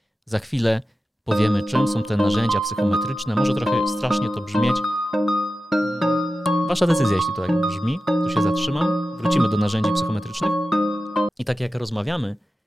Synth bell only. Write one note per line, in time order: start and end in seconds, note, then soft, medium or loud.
1.31 1.50 D#6 medium
1.75 1.85 C6 medium
2.19 2.29 C6 medium
2.34 2.44 D#6 medium
2.49 2.58 C6 medium
2.93 3.03 D#6 medium
3.37 3.47 D#6 medium
3.66 3.86 C6 medium
4.10 4.20 D#6 medium
4.55 4.64 C6 medium
4.69 4.79 D#6 medium
4.84 4.94 D#6 medium
5.28 5.38 D#6 medium
5.72 5.82 F6 medium
6.01 6.21 D#6 medium
6.46 6.55 C#6 medium
6.90 7.00 C#6 medium
7.05 7.14 D#6 medium
7.19 7.29 C#6 medium
7.63 7.73 D#6 medium
8.07 8.17 D#6 medium
8.37 8.56 C#6 medium
8.81 8.91 D#6 medium
9.25 9.35 C#6 medium
9.40 9.49 D#6 medium
9.84 9.94 C#6 medium
10.43 10.52 C#6 medium
10.72 10.91 D#6 medium
11.16 11.26 C6 medium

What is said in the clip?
za chwilę powiemy, czym są te narzędzia psychometryczne. Może trochę strasznie to brzmieć. Wasza decyzja, jeśli to tak brzmi, tu się zatrzymam. Wrócimy do narzędzi psychometrycznych. I tak jak rozmawiamy,